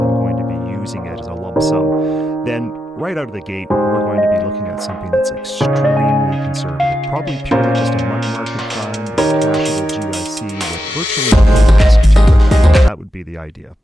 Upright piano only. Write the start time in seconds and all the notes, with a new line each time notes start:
Already playing: A#2 C#4 F4 A#4 C5
1.56 D#3 D#4 G4 A#4 C#5
3.70 G#3 D#4 G4 G#4 C5
5.61 C#3 C#4 D#4 G#4 C#5
7.51 A#2 C#4 F4 A#4 C5
9.18 D#3 D#4 G4 A#4 C#5
11.32 G#3 D#4 G4 G#4 C5
11.68 G#3 D#4 G4 G#4 C5
12.16 G#3 D#4 G4 G#4 D#5
12.51 G#3 D#4 G4 G#4 D#5
12.64 G#3 D#4 G4 G#4 C5